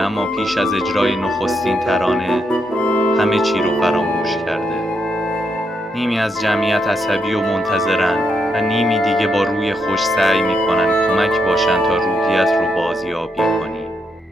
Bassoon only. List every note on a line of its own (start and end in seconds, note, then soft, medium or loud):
0.16 0.26 A2 medium
0.37 0.47 A2 medium
0.59 0.68 A2 medium
0.80 0.90 A2 medium
1.02 1.11 B2 loud
1.23 1.32 B2 medium
1.44 1.53 B2 medium
1.65 1.74 B2 medium
1.86 1.95 B2 loud
2.07 2.16 B2 loud
2.28 2.38 B2 loud
2.49 2.59 B2 medium
2.72 3.60 C3 loud
3.58 4.02 D2 loud
4.02 4.50 E2 medium
4.48 6.12 A2 medium
6.36 9.77 A2 medium
9.81 13.10 A2 loud
13.38 13.58 A2 loud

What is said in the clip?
اما پیش از اجرای نخستین ترانه همه چی رو فراموش کرده. نیمی از جمعیت عصبی و منتظرن و نیمی دیگه با روی خوش سعی می‌کنن کمک باشن تا روحیت رو بازیابی کنی.